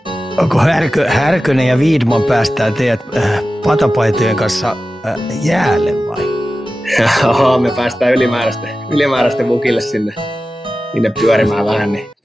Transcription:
<<
  \new Staff \with { instrumentName = "Harpsichord" } { \time 4/4 \key fis \minor \tempo 4 = 59 << { cis''16 a'8 b'16 cis''8 d''8 cis''8 b'8 a'8 gis'8 | fis'8 b'8 a'8 gis'8 fis'8 a'8 gis'8 fis'8 | \key a \lydian dis''16 cis''8 dis''16 e''8 fis''8 e''8 dis''8 cis''8 b'8 | } \\ { cis'2 cis'2 | cis'1 | cis'1 | } >> }
  \new Staff \with { instrumentName = "Harpsichord" } { \clef bass \time 4/4 \key fis \minor fis,4 cis,4 cis4 gis,4 | fis,4 d,4 cis,4 fis,4 | \key a \lydian a,4 cis4 e4 cis4 | }
>>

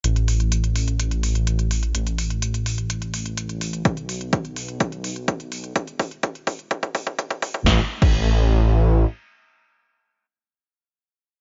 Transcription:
<<
  \new Staff \with { instrumentName = "Detuned saw bass" } { \clef bass \time 4/4 \key e \mixolydian \tempo 4 = 126 a,,1 | a,,1 | b,,1 | e,,1 |
a,,16 r8 a,,2~ a,,16 r4 | r1 | }
  \new DrumStaff \with { instrumentName = "Drums" } \drummode { \time 4/4 hh16 hh16 hho16 hh16 hh16 hh16 hho16 hh16 hh16 hh16 hho16 hh16 hh16 hh16 hho16 hh16 | hh16 hh16 hho16 hh16 hh16 hh16 hho16 hh16 hh16 hh16 hho16 hh16 hh16 hh16 hho16 hh16 | <hh bd>16 hh16 hho16 hh16 <hh bd>16 hh16 hho16 hh16 <hh bd>16 hh16 hho16 hh16 <hh bd>16 hh16 hho16 hh16 | <hh bd>16 hh16 <hho bd>16 hh16 <hh bd>16 hh16 <hho bd>16 hh16 <hh bd>16 <hh bd>16 <hho bd>16 <hh bd>16 <hh bd>16 <hh bd>16 <hho bd>16 <hh bd>16 |
<bd sn>8. <cymc bd>16 r4 r4 r4 | r4 r4 r4 r4 | }
>>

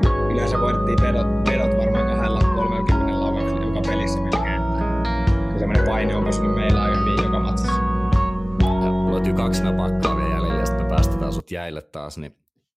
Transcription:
<<
  \new Staff \with { instrumentName = "Clean electric guitar" } { \time 6/8 \key gis \minor \tempo 4. = 42 cis''8 dis''8 dis''8 cis''8 cis''8 b'8 | ais'8 cis''8 b'8 ais'4 r8 | cis''8 dis''8 dis''4 cis''8 cis''8 | ais'4. cis''4 r8 | }
  \new Staff \with { instrumentName = "Tine electric piano" } { \time 6/8 \key gis \minor <gis fis' gis' b' cis''>2. | <fis cis' e' gis' cis''>2. | <gis fis' ais' b' cis''>2. | <fis fis' ais' e''>2. | }
  \new Staff \with { instrumentName = "Clean electric guitar" } { \clef bass \time 6/8 \key gis \minor <gis, cis'>8 fis8 cis'8 fis8 b8 fis8 | <fis, cis'>8 e8 cis'8 e8 gis16 ais16 e8 | <gis, cis'>8 fis8 b16 cis'16 fis8 b8 fis8 | <fis, cis'>8 e8 cis'8 e8 ais8 e8 | }
  \new Staff \with { instrumentName = "Analog synth bass" } { \clef bass \time 6/8 \key gis \minor gis,,4 ais,,4. eis,,8 | fis,,4. ais,,4 g,,8 | gis,,4 ais,,4. eis,,8 | fis,,4. ais,,4 g,,8 | }
  \new DrumStaff \with { instrumentName = "Drums" } \drummode { \time 6/8 <hh bd>4 <hh bd>8 <hh ss>4 <hh bd>8 | <hh bd>4 hh8 <hh ss>4 <hh bd>8 | <hh bd>4 <hh bd>8 <hh ss>4 <hh bd>8 | <hh bd>4 hh8 <hh ss>4 <hh bd>8 | }
>>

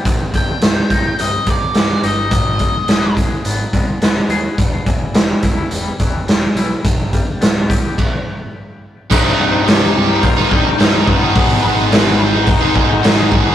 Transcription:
<<
  \new Staff \with { instrumentName = "Lead electric guitar" } { \time 4/4 \key c \minor \tempo 4 = 106 r8 g''4. ees''8 d''4 ees''8~ | ees''4. r2 r8 | r1 | r1 |
<ees' ees''>4 <g' g''>4 <f' f''>8 <ees' ees''>4 <b b'>8~ | <b b'>8 <ces' ces''>4 <ees' ees''>2 r8 | }
  \new Staff \with { instrumentName = "Distorted electric guitar" } { \clef bass \time 4/4 \key c \minor r1 | r1 | r1 | r1 |
<c, g, c g ees'>8 <g, c g ees'>8 <c, g, c g ees'>16 <c g ees'>8 <c g ees'>8 <c g ees'>16 <g, c g ees'>16 <c g ees'>16 <c, g, c g ees'>16 <c g ees'>16 <g, c g ees'>8 | <aes, ees aes ces' ees' aes'>8 <aes ces' ees' aes'>8 <aes, ees aes ces' ees' aes'>16 <aes ces' ees' aes'>8 <aes ces' ees' aes'>8 <aes ces' ees' aes'>16 <aes ces' ees' aes'>16 <aes ces' ees' aes'>16 <aes, ees aes ces' ees' aes'>16 <aes ces' ees' aes'>16 <aes ces' ees' aes'>8 | }
  \new Staff \with { instrumentName = "Distorted electric guitar" } { \clef bass \time 4/4 \key c \minor r1 | r1 | r1 | r1 |
<c, g, c g ees'>4 <c, g, c g ees'>8 <g, c g ees'>8. <c g ees'>16 <g, c g ees'>8 <c, g, c g ees'>8 <g, c g ees'>16 <c g ees'>16 | <aes, ees aes ces' ees' aes'>4 <aes, ees aes ces' ees' aes'>8 <aes ces' ees' aes'>8. <aes ces' ees' aes'>16 <aes ces' ees' aes'>8 <aes, ees aes ces' ees' aes'>8 <aes ces' ees' aes'>16 <aes ces' ees' aes'>16 | }
  \new Staff \with { instrumentName = "Clean electric guitar" } { \clef bass \time 4/4 \key c \minor c,8 g,8 c8 ees'8 c8 g,8 c8 ees'8 | aes,8 aes8 ces'8 aes'8 ces'8 aes8 ces'8 aes'8 | e,8 e8 g8 e'8 g8 e8 g8 e'8 | g,8 g8 b8 g'8 r2 |
r1 | r1 | }
  \new Staff \with { instrumentName = "Picked electric bass" } { \clef bass \time 4/4 \key c \minor c,,8 c,,8 c,,8 c,,8 c,,8 c,,8 c,,8 g,,8 | aes,,4 ees,,4 aes,,8 c,8 ees,,8 ees,8 | e,,8 e,,8 e,,8 e,,8 e,,8 e,,8 e,,8 b,,8 | g,,4 d,,4 r2 |
c,,8 c,,8 c,,8 c,,8 c,,8 ees,,8 c,,8 g,,8 | aes,,8 aes,,8 aes,,8 aes,,8 f,,8 aes,,8 aes,,8 aes,,8 | }
  \new DrumStaff \with { instrumentName = "Drums" } \drummode { \time 4/4 <hh bd>8 <hh bd>8 <hh sn>8 <hh bd>8 hh8 <hh bd>8 <hh sn>8 hh8 | <hh bd>8 <hh bd>8 <hh sn>8 <hh bd>8 hh8 <hh bd>8 <hh sn>8 hh8 | <hh bd>8 <hh bd>8 <hh sn>8 <hh bd>8 hh8 <hh bd>8 <hh sn>8 hh8 | <hh bd>8 <hh bd>8 <hh sn>8 <hh bd>8 <cymc bd>4 r4 |
<cymc bd>4 <hho sn>4 <hho bd>8 bd8 <hho sn>8 bd8 | <hho bd>4 <hho sn>4 <hho bd>8 bd8 <hho sn>8 bd8 | }
>>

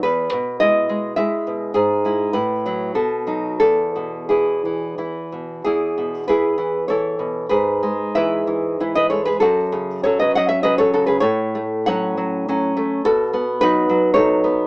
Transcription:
\new Staff \with { instrumentName = "Nylon-string guitar" } { \time 3/4 \key e \major \tempo 4 = 99 << { b'4 dis''4 e''4 | gis'4 b'4 a'4 | a'4 gis'4. r8 | <e' gis'>4 <gis' b'>4 <a' cis''>4 |
<gis' b'>4 <b' e''>4~ <b' e''>16 <b' dis''>16 <a' cis''>16 <gis' b'>16 | <fis' a'>4 <a' cis''>16 <b' dis''>16 <dis'' fis''>16 <cis'' e''>16 <b' dis''>16 <a' cis''>16 <fis' a'>16 <gis' b'>16 | <a' cis''>4 <cis'' fis''>4. r8 | <fis' a'>4 <fis' b'>4 <a' cis''>4 | } \\ { e,8 b,8 <gis e'>8 gis8 <gis e'>8 b,8 | gis,8 <gis e'>8 a,8 <fis e'>8 b,8 <fis dis'>8 | e,8 b,8 <e e'>8 e8 <e e'>8 b,8 | e,8 b,8 <e e'>8 e8 <e e'>8 b,8 |
gis,8 gis8 <e e'>8 e8 <e e'>8 gis8 | fis,8 cis8 <fis cis'>8 fis8 <fis cis'>8 cis8 | a,8 a8 <fis cis'>8 fis8 <fis cis'>8 a8 | b,8 b8 <fis dis'>8 fis8 <fis dis'>8 b8 | } >> }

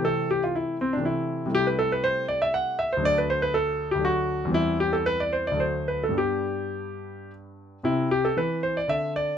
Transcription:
<<
  \new Staff \with { instrumentName = "Grand piano" } { \time 3/4 \key a \minor \tempo 4 = 117 a'8 g'16 f'16 e'8 c'16 d'16 e'4 | \key g \major g'16 b'16 a'16 b'16 c''8 d''16 e''16 fis''8 e''16 c''16 | d''16 b'16 c''16 b'16 a'8. g'16 fis'4 | e'8 g'16 a'16 b'16 d''16 c''16 d''16 c''8 b'16 a'16 |
g'2 r4 | \key c \major e'8 g'16 a'16 b'8 c''16 d''16 e''8 d''8 | }
  \new Staff \with { instrumentName = "Grand piano" } { \clef bass \time 3/4 \key a \minor << { <c e a c'>2 <c e a c'>4 | \key g \major <c g a e'>2. | <d, fis a d'>2 <d, fis a d'>4 | <e, e g c'>2 <d, fis a d'>4 |
<g, g b d'>2. | \key c \major c'2. | } \\ { r2. | r2. | r2. | r2. |
r2. | c4 e4 d4 | } >> }
>>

